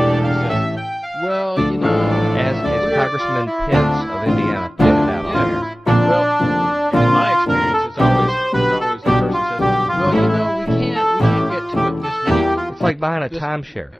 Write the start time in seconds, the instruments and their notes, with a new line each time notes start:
Already playing: grand piano E1 E2 E3 A3 D4 G4, double bass E1, string section D4 G4 A4, bandoneon D5
0.24 bandoneon F5
0.49 grand piano A1 A2 E3 A3 C#4 G4, double bass A1, string section C#4 G4 A4, bandoneon E5
0.77 bandoneon G5
1.03 bandoneon F5
1.29 bandoneon E5
1.56 double bass D2, grand piano D2 D3 F3 A3 D4 A4, string section D4 F4 A4, bandoneon D5
1.81 grand piano A1 A2 F3 A3 D4 A4, double bass A1, string section D4 F4 A4, bandoneon F5
2.11 bandoneon D5
2.38 bandoneon E5
2.63 grand piano D2 D3 F3 A3 D4 A4, double bass D2, string section D4 F4 A4, bandoneon D5
2.92 bandoneon G4
3.20 bandoneon F4
3.46 bandoneon E4
3.72 grand piano D2 D3 A3 C4 F4, double bass D2, string section C4 D4 F4, bandoneon D4
4.00 bandoneon E4
4.26 grand piano A1 A2 D3 A3 C4 F4, double bass A1, string section C4 D4 F4, bandoneon F4
4.55 bandoneon E4
4.79 grand piano D2 D3 A3 C4 F4, double bass D2, string section C4 D4 F4, bandoneon D4
5.07 bandoneon G4
5.33 grand piano A1 A2 D3 A3 C4 F4, double bass A1, string section C4 D4 F4, bandoneon F4
5.61 bandoneon E4
5.86 grand piano A#1 A#2 D3 A#3 C4 F4, double bass A#1, string section A#3 C4 D4, bandoneon D4
6.39 grand piano F1 F2 D3 A#3 C4 F4, double bass F1, string section A#3 C4 D4
6.93 grand piano A#1 A#2 D3 A#3 C4 F4, double bass A#1, string section A#3 C4 D4, bandoneon F4
7.46 grand piano F1 F2 D3 A#3 C4 F4, double bass F1, string section A#3 C4 D4, bandoneon A#4
7.73 bandoneon A4
7.99 double bass B1, grand piano B1 B2 D3 G3 B3 G4, string section G3 B3 D4, bandoneon G4
8.28 bandoneon C5
8.52 grand piano B1 B2 D3 G3 B3 G4, double bass B1, string section G3 B3 D4, bandoneon B4
8.81 bandoneon A4
9.06 double bass B1, grand piano B1 B2 D3 G3 B3 G4, string section G3 B3 D4, bandoneon G4
9.34 bandoneon F4
9.59 grand piano B1 B2 D3 G3 B3 G4, double bass B1, string section G3 B3 D4, bandoneon G4
9.86 double bass G1, bandoneon F4
9.93 grand piano F#1
10.00 grand piano G1
10.06 grand piano G#1
10.12 grand piano A1 A2 E3 A3 C#4 A4, double bass A1, string section A3 C#4 E4, bandoneon E4
10.21 bandoneon F4
10.29 bandoneon E4
10.66 double bass E1, grand piano E1 E2 E3 A3 C#4 A4, string section A3 C#4 E4
10.95 bandoneon A4
11.20 double bass A1, grand piano A1 A2 E3 A3 C#4 A4, string section A3 C#4 E4, bandoneon G4
11.49 bandoneon F4
11.73 grand piano E1 E2 E3 A3 C#4 A4, double bass E1, string section A3 C#4 E4, bandoneon G4
12.03 bandoneon A4
12.27 grand piano E2 E3 G3 A#3 G4, double bass E2, string section A#3 E4 G4, bandoneon G4
12.57 bandoneon F4
12.80 grand piano A#1 A#2 E3 G3 A#3 G4, double bass A#1, string section A#3 E4 G4, bandoneon E4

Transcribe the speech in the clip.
He says, "Well, you know, As as Congressman Pence of Indiana pointed Yeah, out on yeah. air. Well, it, in my experience, it's always it's always the person says, "Well, you know, we can't we can't get to it this week. It's like buying a This- timeshare.